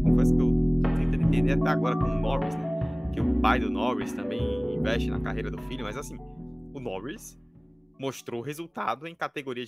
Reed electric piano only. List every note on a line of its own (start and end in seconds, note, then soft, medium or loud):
0.04 1.20 E3 medium
0.04 1.23 G#3 medium
0.04 1.24 B3 medium
0.04 1.24 D4 medium
0.09 1.25 F#4 medium
1.21 3.15 E3 medium
1.21 3.16 A3 medium
1.25 3.17 C#4 medium
1.25 3.16 D4 medium
1.30 1.34 E4 medium
1.36 3.23 F#4 medium
3.17 4.75 A3 medium
3.17 4.73 D4 medium
3.21 4.75 B3 medium
3.21 4.77 C#4 medium
3.26 4.00 F#4 medium
4.24 4.39 B4 medium
4.24 4.39 D5 medium
4.40 4.61 G#4 medium
4.40 4.60 B4 medium
4.63 4.83 F#4 medium
4.63 4.99 A4 medium
4.76 6.32 D#3 medium
4.76 6.33 A3 medium
4.76 6.34 B3 medium
4.82 6.35 C#4 medium
4.82 6.36 F#4 medium
6.36 7.51 E3 medium
6.36 7.55 G#3 medium
6.36 7.55 B3 medium
6.36 7.56 D4 medium
6.40 7.56 F#4 medium
7.52 9.47 E3 medium
7.52 9.47 A3 medium
7.57 9.47 C#4 medium
7.57 9.47 D4 medium
7.57 9.47 F#4 medium